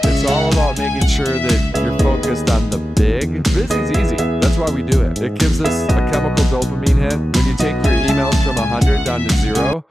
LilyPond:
<<
  \new Staff \with { instrumentName = "Violin section" } { \time 4/4 \key cis \minor \tempo 4 = 123 e''8 fis''8 gis''8 gis''8 fis''8 e''4 b'8~ | b'4 r2. | r1 | r1 |
gis''8 a''4 gis''8 fis''8 e''8 fis''8 gis''8 | }
  \new Staff \with { instrumentName = "Grand piano" } { \time 4/4 \key cis \minor <cis' gis' e''>8 <cis' gis' e''>4. r4. <cis' gis' e''>8 | <b gis' dis''>8 <b gis' dis''>4. r4. <b gis' dis''>8 | <b gis' e''>8 <b gis' e''>4. r4. <b gis' e''>8 | <b fis' dis''>8 <b fis' dis''>4. r4. <b fis' dis''>8 |
<cis' gis' e''>8 <gis cis' e''>4. r4. <cis' gis' fis''>8 | }
  \new Staff \with { instrumentName = "Grand piano" } { \clef bass \time 4/4 \key cis \minor cis4. r2 r8 | dis4. r2 r8 | e4. r2 r8 | b,4. r4. b''4 |
cis4. r2 r8 | }
  \new Staff \with { instrumentName = "Fretless electric bass" } { \clef bass \time 4/4 \key cis \minor cis,8 cis,8. r16 cis,8 cis,8 e,8 cis,8 cis,8 | dis,8 dis,8. r16 dis,8 dis,8 e,8 dis,8 dis,8 | e,8 e,8. r16 e,8 e,8 gis,8 e,8 e,8 | b,,8 b,,8. r16 b,,8 b,,8 dis,8 b,,8 b,,8 |
cis,8 cis,8. r16 cis,8 cis,8 e,8 cis,8 cis,8 | }
  \new DrumStaff \with { instrumentName = "Drums" } \drummode { \time 4/4 <cymc hh bd>8 hh8 <hh bd sn>8 hh8 <hh bd>8 hh8 <hh bd sn>8 hh8 | <hh bd>8 hh8 <hh bd sn>8 hh8 <hh bd>8 hh8 <hh bd sn>8 hh8 | <hh bd>8 hh8 <hh bd sn>8 hh8 <hh bd>8 hh8 <hh bd sn>8 hh8 | <hh bd>8 hh8 <hh bd sn>8 hh8 <hh bd>8 hh8 <hh bd sn>8 <hh sn>8 |
<hh bd>8 hh8 <hh bd sn>8 hh8 <hh bd>8 hh8 <hh bd sn>8 hh8 | }
>>